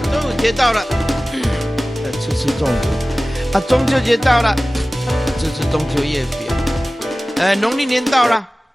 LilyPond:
<<
  \new Staff \with { instrumentName = "Felt piano" } { \time 4/4 \key e \dorian \tempo 4 = 172 <e e' g' d''>2~ <e e' g' d''>8 <e e' g' e''>4 r8 | <a g' b' d''>2~ <a g' b' d''>8 r4 <a g' b' d''>8 | <e e' g' d''>2~ <e e' g' d''>8 <e e' g' e''>4 r8 | <b a' cis'' d''>2~ <b a' cis'' d''>8 <b a' cis'' d''>4. |
<e e' g' d''>2~ <e e' g' d''>8 <e e' g' e''>4 r8 | <a g' b' d''>2~ <a g' b' d''>8 r4 <a g' b' d''>8 | }
  \new Staff \with { instrumentName = "Synth pluck" } { \time 4/4 \key e \dorian d'8 d'8 g'8 b'8 d''8 e'8 d'8 e'8 | d'8 d'8 g'8 a'8 b'8 a'8 e''8 a'8 | d'8 d'8 g'8 b'8 d''8 e'8 b'8 d'8 | cis'8 cis'8 fis'8 a'8 b'8 d'8 a'8 d'8 |
d'8 d'8 g'8 b'8 d''8 e'8 b'8 e'8 | d'8 d'8 g'8 a'8 b'8 a'8 e'8 g'8 | }
  \new Staff \with { instrumentName = "Upright bass" } { \clef bass \time 4/4 \key e \dorian e,,2 r8 e,,4 r8 | a,,2 a,,4 e,,16 r16 e,,16 e,,16 | e,,2 r8 e,,4 r8 | b,,2 b,,4 fis,,16 fis,,16 a,,8 |
e,,2 r8 e,,4 r8 | r1 | }
  \new DrumStaff \with { instrumentName = "Drums" } \drummode { \time 4/4 <hh bd cymr>16 sn16 <hh cymr>16 sn16 <hh cymr sn>8 <hh hho cymr>16 <hh sn>16 <hh cymr>16 hh16 <hh bd cymr sn>16 sn16 <hh cymr sn>16 <bd sn>16 <hho cymr sn>8 | <hh bd cymr>16 sn16 <hh cymr>8 <hh cymr sn>8 <hh cymr sn>16 <hh sn>16 <hh cymr sn>16 <hh sn>16 <hh bd cymr sn>16 <hh sn>16 <hh cymr sn>16 bd16 <hho cymr>16 sn16 | <hh bd cymr>16 sn16 <hh cymr>16 sn16 <hh cymr sn>8 <hh hho cymr>16 <hh sn>16 <hh cymr>16 hh16 <hh bd cymr sn>16 sn16 <hh cymr sn>16 <bd sn>16 <hho cymr sn>8 | <hh bd cymr>16 sn16 <hh cymr>8 <hh cymr sn>8 <hh cymr sn>16 hh16 <hh hho cymr sn>16 <hh sn>16 <hh bd cymr sn>16 sn16 <hh cymr sn>16 <bd sn>16 <hho cymr sn>16 sn16 |
<hh bd cymr>16 sn16 <hh cymr>16 sn16 <hh cymr sn>8 <hh hho cymr>16 <hh sn>16 <hh cymr>16 hh16 <hh bd cymr sn>16 sn16 <hh cymr sn>16 <bd sn>16 <hho cymr sn>8 | <hh cymr>16 sn16 <hh cymr>16 sn16 <hh cymr sn>8 <hh cymr sn>16 <hh cymr sn>16 <hh cymr sn>16 <hh sn>16 <hh cymr sn>16 <hh sn>16 <hh cymr sn>16 sn16 <hho cymr sn>8 | }
>>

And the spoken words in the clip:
端午节到了，呃，吃吃粽子。啊；中秋节到了，啊，吃吃中秋月饼。呃，农历年到了，